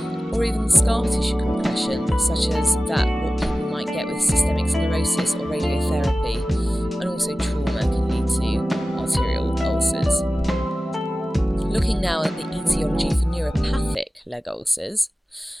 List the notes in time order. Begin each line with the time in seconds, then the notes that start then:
Already playing: E3 F#3 A#3 C#4 D#4 F#4 A#4 F#5 C#6 E6
0.32 A#1, shaker
0.74 B1 F#3 A3 B3 D4 A4 B5 D6, kick, closed hi-hat
0.78 A4
1.04 snare
1.21 shaker
1.45 F#3 A3 B3 D4
1.49 E4
1.64 finger snap, snare, closed hi-hat
1.92 C2
2.07 C2, kick, shaker
2.12 B4
2.34 F#3 A3 B3 D4
2.38 A4
2.51 A5, closed hi-hat
2.55 A4
2.95 B1 F#3 A3 B3 D4 F#4, kick, closed hi-hat, shaker
3.00 A4
3.38 closed hi-hat
3.42 finger snap, snare
3.86 D4, shaker
4.29 D2 F3 A3 C4 D4 D5 C6 D6, kick, closed hi-hat
4.33 A4
4.74 E4, shaker
5.17 finger snap, snare, closed hi-hat
5.45 D2
5.59 D2 F3 A3 C4 D4, closed hi-hat, shaker
5.63 F4 A4
5.87 F3 A3 C4 D4
5.91 A4
6.04 G1 A4 B5 E6, kick, closed hi-hat
6.34 snare
6.48 A1 F3 A3 B3 E4 G4, kick, closed hi-hat, shaker
6.91 closed hi-hat
7.38 B1, snare, shaker
7.67 snare
7.80 C2 E3 G3 B3 C4 E5 G5 E6, kick, closed hi-hat
7.84 G4
8.10 snare
8.27 shaker
8.51 E3 G3 B3 C4
8.56 G4
8.70 finger snap, snare, closed hi-hat
8.98 C2
9.12 C2, kick, shaker
9.17 B4
9.40 E3 G3 B3 C4
9.44 E4
9.57 E5, closed hi-hat
10.01 B1 E3 G3 C4, kick, closed hi-hat, shaker
10.06 G4 D5
10.44 closed hi-hat
10.48 C5, finger snap, snare
10.93 A4, shaker
11.34 F#1 E3 F#3 A3 C#4 C#5 F#5 A5, kick, closed hi-hat
11.38 F#4
11.78 kick, shaker
12.24 finger snap, snare, closed hi-hat
12.51 F#1
12.65 F#1 E3 F#3 A3 C#4, shaker
12.70 F#4
12.92 E3 F#3 A3 C#4
12.96 E4
13.10 B1 B4 G5 D#6, kick, closed hi-hat
13.53 A1 D#3 A3 B3 D4, kick, closed hi-hat, shaker
13.58 G4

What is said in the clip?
or even scar tissue compression, such as that what people might get with systemic sclerosis or radiotherapy, and also trauma can lead to arterial ulcers. Looking now at the etiology for neuropathic leg ulcers,